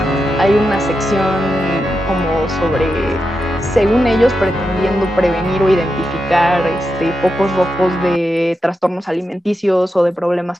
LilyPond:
<<
  \new Staff \with { instrumentName = "Pipe organ" } { \time 3/4 \key cis \minor \tempo 4 = 66 << { e''2 cis''8 r8 | gis'4. b'8 bis'4 | cis''2~ cis''8 r8 | } \\ { cis16 <cis' e'>16 cis'16 <cis' e'>16 gis16 <cis' e'>16 cis'16 <cis' e'>16 fis,16 <cis' fis'>16 a16 <cis' fis'>16 | e,16 <cis' gis'>16 gis16 <cis' gis'>16 fis,16 <cis' a'>16 fis16 <cis' a'>16 gis,16 <gis gis'>16 gis16 <gis gis'>16 | cis16 <gis gis'>16 gis16 <gis gis'>16 e16 <gis gis'>16 gis16 <gis gis'>8 <gis gis'>16 e16 <gis gis'>16 | } >> }
  \new Staff \with { instrumentName = "Pipe organ" } { \clef bass \time 3/4 \key cis \minor cis,2 fis,,4 | e,,4 fis,,4 gis,,4 | cis,2. | }
>>